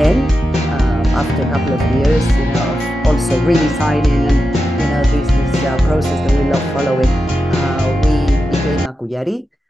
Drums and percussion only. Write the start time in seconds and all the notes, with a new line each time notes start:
0.04 kick, closed hi-hat
0.29 kick, closed hi-hat
0.54 snare, closed hi-hat
0.79 kick, closed hi-hat
1.05 kick, snare
1.18 snare
1.30 high tom
1.42 high tom
1.55 mid tom
1.67 mid tom
1.80 floor tom
1.93 floor tom
2.05 kick, crash
2.30 kick, closed hi-hat
2.55 snare, closed hi-hat
2.80 closed hi-hat
3.05 kick, closed hi-hat
3.30 closed hi-hat
3.55 snare, closed hi-hat
3.80 closed hi-hat
4.05 kick, closed hi-hat
4.29 kick, closed hi-hat
4.55 snare, closed hi-hat
4.80 closed hi-hat
5.04 kick, closed hi-hat
5.29 kick, closed hi-hat
5.54 snare, closed hi-hat
5.79 kick, closed hi-hat
6.04 closed hi-hat
6.29 kick, closed hi-hat
6.54 snare, closed hi-hat
6.79 closed hi-hat
7.04 kick, closed hi-hat
7.29 closed hi-hat
7.53 snare, closed hi-hat
7.79 closed hi-hat
8.03 kick, closed hi-hat
8.28 kick, closed hi-hat
8.53 snare, closed hi-hat
8.78 closed hi-hat